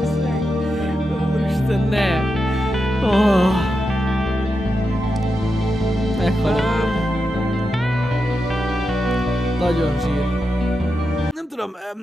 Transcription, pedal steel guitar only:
1.98 2.36 G4 medium
2.36 2.74 A4 medium
2.74 3.12 B4 medium
3.13 3.51 C5 loud
3.51 3.90 A4 medium
3.90 4.43 G4 medium
6.59 7.73 C5 medium
7.74 8.52 B4 medium
8.50 8.90 G4 medium
8.89 10.38 F#4 medium

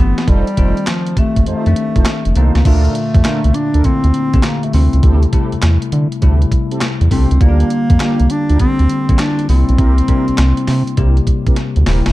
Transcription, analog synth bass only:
0.00 0.14 G1 medium
0.28 0.43 F1 loud
0.58 0.73 F1 loud
1.17 1.25 G1 soft
1.37 1.44 G1 medium
1.47 1.55 F2 medium
1.67 1.74 F2 loud
1.96 2.04 F1 loud
2.26 2.34 F1 medium
2.36 2.51 C2 medium
2.55 2.63 C#2 medium
2.66 2.89 D2 loud
3.15 3.23 F2 loud
3.45 3.52 C2 loud
3.75 3.82 D2 medium
3.85 3.93 D2 soft
4.04 4.12 D2 loud
4.34 4.42 A#1 loud
4.74 4.89 D2 loud
4.94 5.01 C#2 medium
5.03 5.27 D2 loud
5.53 5.57 E2 medium
5.63 5.78 E2 loud
5.93 6.08 D3 loud
6.23 6.46 D2 loud
7.01 7.09 E2 medium
7.11 7.27 C2 medium
7.31 7.39 C#2 medium
7.41 7.64 D2 loud
7.90 7.98 F2 medium
8.20 8.28 C2 medium
8.50 8.58 D2 medium
8.60 8.68 D2 medium
8.80 8.87 D2 medium
9.09 9.17 A#1 medium
9.49 9.64 C2 loud
9.69 9.77 B1 medium
9.79 10.02 C2 loud
10.28 10.32 C2 medium
10.38 10.54 C2 loud
10.68 10.83 C3 loud
10.98 11.21 C2 medium
11.77 11.84 D2 loud
11.87 12.02 D#1 loud
12.07 12.12 E1 medium

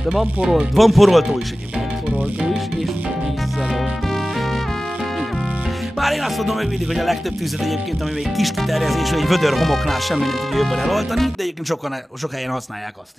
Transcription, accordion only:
3.37 3.45 C4 medium
3.54 3.99 C4 medium
4.01 4.32 D#4 medium
4.34 4.67 G4 medium
4.66 4.97 F4 medium
4.99 5.29 F4 medium
5.32 5.81 C4 medium
8.57 8.65 D#4 medium
8.74 9.19 D#4 medium
9.23 9.55 G4 medium
9.55 9.85 C5 medium
9.88 10.18 G#4 medium
10.20 10.50 G#4 medium
10.53 11.01 F4 medium
11.17 11.25 A#3 medium

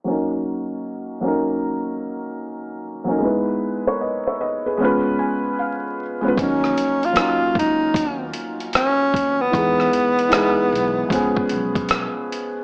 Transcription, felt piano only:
0.04 1.12 F#3 medium
0.04 1.13 A#3 medium
0.04 1.14 C#4 medium
0.09 1.15 D#4 medium
0.09 1.16 A#4 medium
1.21 2.65 F#3 medium
1.21 2.66 A#3 medium
1.21 2.66 C#4 medium
1.26 2.67 D#4 medium
1.26 2.68 A#4 medium
3.04 3.18 F#3 medium
3.04 3.19 A#3 medium
3.04 3.20 C#4 medium
3.10 3.20 D#4 medium
3.10 3.22 A#4 medium
3.18 4.27 G#3 medium
3.18 4.28 B3 medium
3.18 4.29 D#4 medium
3.23 4.30 E4 medium
3.23 3.63 B4 medium
3.87 4.01 A#4 medium
3.87 4.00 C#5 medium
4.01 4.26 B4 medium
4.01 4.25 D#5 medium
4.27 4.40 C#5 soft
4.27 4.40 E5 medium
4.41 4.65 B4 soft
4.41 4.65 D#5 medium
4.66 5.04 G#4 medium
4.66 4.83 B4 medium
4.77 5.99 G#3 medium
4.77 6.00 B3 medium
4.77 6.00 C#4 medium
4.83 6.01 F4 medium
4.83 6.02 B4 loud
5.19 5.56 G#5 medium
5.59 6.34 F5 medium
6.21 6.34 G#3 medium
6.21 6.35 B3 medium
6.21 6.36 C#4 medium
6.26 6.37 F4 medium
6.26 6.38 B4 medium
6.35 6.45 F3 medium
6.35 7.09 A#3 medium
6.35 7.09 C#4 medium
6.40 7.11 F#3 medium
6.40 7.10 D#4 medium
6.40 7.11 A#4 medium
7.13 8.57 F#3 medium
7.13 8.58 A#3 medium
7.13 8.59 C#4 medium
7.18 8.59 D#4 medium
7.18 8.60 F4 medium
9.51 10.24 E3 medium
9.51 10.25 G#3 medium
9.51 10.25 B3 medium
9.56 10.26 D#4 medium
9.56 10.27 G#4 medium
10.29 11.10 E3 medium
10.29 11.09 G#3 medium
10.29 11.10 B3 medium
10.34 11.12 D#4 medium
10.34 11.13 G#4 medium
11.09 12.52 F3 medium
11.09 12.53 G#3 medium
11.09 12.54 B3 medium
11.14 12.55 C#4 medium
11.14 12.56 G#4 loud

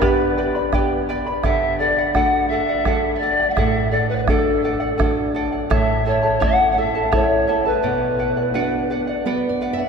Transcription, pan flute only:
0.00 1.02 B4 medium
1.43 1.80 E5 loud
1.78 2.13 D5 medium
2.13 2.49 F#5 medium
2.48 3.13 E5 loud
3.15 3.51 D5 medium
3.15 3.19 E5 medium
3.50 3.92 E5 medium
3.50 3.55 F#5 medium
3.90 4.08 D5 medium
4.09 4.15 B4 medium
4.15 4.21 B4 medium
4.15 4.19 D5 medium
4.22 4.30 B4 medium
4.28 5.35 A4 medium
5.72 6.04 E5 medium
6.07 6.44 C#5 medium
6.43 6.71 F#5 loud
6.71 6.80 F#5 medium
6.79 7.13 E5 medium
7.14 7.68 C#5 medium
7.66 9.26 B4 medium

